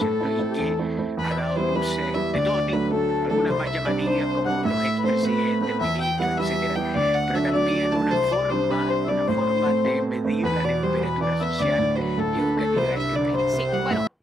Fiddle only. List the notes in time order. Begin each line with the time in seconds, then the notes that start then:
0.02 A4
1.19 B4
1.31 E5
1.38 D5
1.52 C5 D5
1.76 B4
2.14 E5
2.35 D5
2.73 B4
2.85 B4
2.91 A4
3.29 A4
3.49 C5
3.67 E5
3.86 D5
4.07 C5
4.46 F#5
4.65 E5
5.05 C5
5.25 B4
5.62 B4
5.80 E5
6.00 G5
6.19 F#5
6.39 E5
6.76 G5
6.95 D5
7.14 F#5
7.35 E5
7.53 D5
7.92 A5
8.11 C5
8.33 D5
8.51 C5
8.71 B4
8.90 C5
9.08 D5
9.29 C5
10.44 B4
10.64 D5
10.84 C5
11.03 B4
11.22 D5
11.43 E5
11.62 D5
11.96 C5
12.02 B4
12.20 A4
12.58 A4
12.78 C5
12.98 E5
13.16 D5
13.37 C5
13.74 F#5
13.93 E5